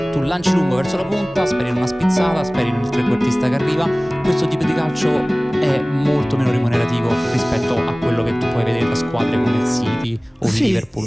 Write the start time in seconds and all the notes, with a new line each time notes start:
Already playing: E3 E4 G#4 C#5
0.46 F#3 E4 A4 C#5
0.84 E4 A4 C#5
0.98 C#3
1.11 E4 A4 C#5
1.35 F#4 A4 D5
1.50 B3
1.75 F#4 A4 D5
2.02 F#3
2.16 F#4 A4 D5
2.54 C#3 B3 F4 G#4
2.92 B3 F4 G#4
3.06 G#3
3.21 B3 F4 G#4
3.59 C#3 A3 E4 F#4
3.85 A3 E4 F#4
4.11 C#3
4.24 A3 E4 F#4
4.63 D3 A3 B3 F#4
5.01 A3 B3 F#4
5.14 D3
5.29 A3 B3 F#4
5.53 A3 C#4 F#4
5.68 D3
6.05 A3 C#4 F#4
6.20 A2
6.46 A3 C#4 F#4
6.73 E3 B3 E4 G#4
7.10 B3 E4 G#4
7.24 B2
7.38 B3 E4 G#4
7.62 B3 E4 G#4
7.76 E3 B3 E4 G#4
8.02 B3 E4 G#4
8.29 B2
8.42 B3 E4 G#4
8.80 E3 B3 D4 G#4
9.19 B3 D4 G#4
9.33 B2
9.46 B3 D4 G#4
9.85 E3 A3 C#4 A4